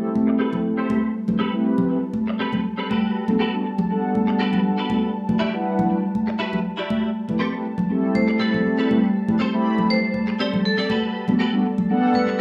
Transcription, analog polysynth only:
Already playing: A3 C4 E4 G4 A4
0.90 A3 C4 E4 G4 B4
1.28 A3 C4 E4 G4 B4
1.53 A3 C4 E4 G4 B4
1.90 A3 C4 E4 G4 B4
3.28 G3 B3 D4 F#4 A4
3.53 G3 B3 D4 F#4 A4
3.89 G3 B3 D4 A4 F#5
4.90 G3 B3 D4 F#4 A4
5.28 G3 D4 E4 F#4 B4
5.53 G3 D4 E4 B4 F#5
5.90 G3 D4 E4 F#4 B4
7.28 A3 C4 E4 G4 B4
7.53 A3 C4 E4 G4 B4
7.89 A3 C4 E4 G4 A4
8.90 A3 C4 E4 G4 B4
9.28 A3 C4 E4 G4 B4
9.53 A3 C4 E4 G4 B5
9.90 A3 C4 E4 G4 B4
11.28 G3 B3 D4 F#4 A4
11.53 G3 B3 D4 F#4 A4
11.89 G3 B3 D4 A4 F#5

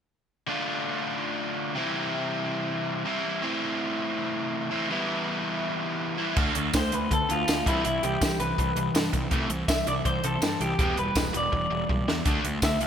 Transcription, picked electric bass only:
6.37 D2
6.56 D2
6.74 D2
6.94 D2
7.11 D2
7.31 D2
7.48 D2
7.67 C2
7.86 C2
8.03 C2
8.22 C2
8.40 C2
8.58 C2
8.76 C2
8.95 G2
9.13 C2
9.32 C2
9.50 C2
9.68 C2
9.87 C2
10.05 C2
10.24 C2
10.42 G2
10.60 C2
10.79 E1
10.97 E1
11.16 E1
11.34 E1
11.53 E1
11.70 E1
11.90 B1
12.08 E2
12.26 D2
12.44 D2
12.63 D2
12.81 D2

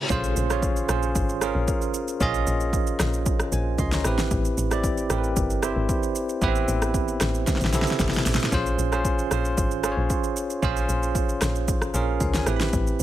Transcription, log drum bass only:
0.10 A#1
0.36 A#1
0.89 A#1
1.15 G#1
1.55 A#1
2.21 A#1
2.47 A#1
3.00 A#1
3.52 A#1
3.78 C#2
4.05 A1
4.31 A1
4.58 A1
5.10 A1
5.37 G1
5.76 G#1
6.42 A1
6.68 A1
7.21 A1
7.61 A1
7.73 A#1
8.00 G1
8.26 A1
8.52 A#1
8.78 A#1
9.31 A#1
9.58 G#1
9.97 A#1
10.63 A#1
10.89 A#1
11.41 A#1
11.94 A#1
12.21 C#2
12.47 A1
12.73 A1
13.00 A1

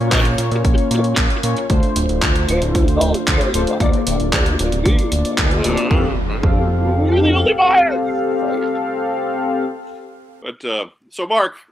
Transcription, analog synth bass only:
0.00 A#2
0.12 A#1
0.38 A#2
0.52 A#2
0.65 A#1
0.91 A#2
1.17 A#1
1.43 A#2
1.70 D2
1.96 D1
2.09 D1
2.22 D2
2.49 D1
2.62 D1
2.75 D2
3.01 D1
3.28 D2
3.54 D1
3.80 D2
4.07 D1
4.20 D1
4.33 D2
4.59 D1
4.73 D1
4.86 D2
5.12 D1
5.38 D2
5.65 D1
5.91 F2
6.43 F2

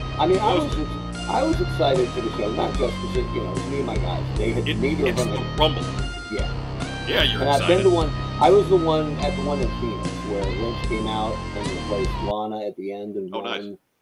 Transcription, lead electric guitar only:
Already playing: D#5
1.15 F5
1.96 D#5
2.34 D#5
2.75 C5
5.17 D#5
5.99 F5
6.38 F5
6.80 G5
7.19 G5
7.60 D#5
9.20 C5
10.42 C5
11.61 C5
12.18 A#4

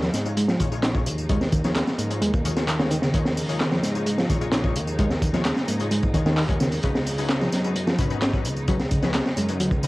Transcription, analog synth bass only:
Already playing: D#2
0.14 G#2
0.60 A#1
1.06 D#2
1.98 G#2
2.22 D#2
3.14 D#2
3.83 G#2
4.29 A#1
4.76 D#2
5.68 G#2
6.14 C#2
6.26 D#2
6.84 C#2
7.52 F#2
7.99 G#1
8.45 C#2
9.37 F#2
9.60 C#2

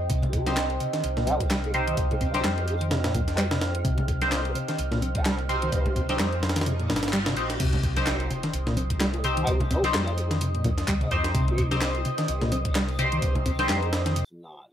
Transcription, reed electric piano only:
0.10 C3
0.80 C3
0.93 D#3
1.17 A#2
1.27 C4
1.51 G3
1.74 C3
1.88 D#3
2.21 C4
2.44 G3
2.81 D#3
2.91 C3
3.05 A#2
3.15 A#2
3.38 G3
3.51 C3
3.85 C3
4.55 C3
4.68 D#3
4.92 A#2
5.02 C4
5.26 G3
5.49 C3
5.63 D#3
5.97 C4
6.20 G3
6.56 D#3
6.66 C3
6.80 A#2
6.90 A#2
7.13 G3
7.26 C3
7.60 C3
8.30 C3
8.43 D#3
8.67 A#2
8.77 C4
9.00 G3
9.24 C3
9.37 D#3
9.71 C4
9.94 G3
10.31 D#3
10.41 C3
10.54 A#2
10.65 A#2
10.88 G3
11.01 C3
11.35 C3
12.05 C3
12.18 D#3
12.42 A#2
12.52 C4
12.75 G3
12.99 C3
13.13 D#3
13.46 C4
13.69 G3
14.06 D#3
14.16 C3

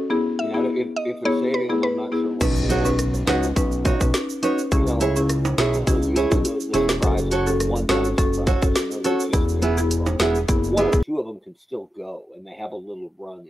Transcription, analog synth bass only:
2.41 B1
3.28 C#2
3.56 B1
4.01 B1
4.72 C#2
5.58 B1
5.87 C#2
6.32 B1
6.74 E1
7.03 F#1
7.89 G#1
8.18 F#1
8.63 F#1
9.33 E1
10.20 E1
10.49 F#1
10.93 E1

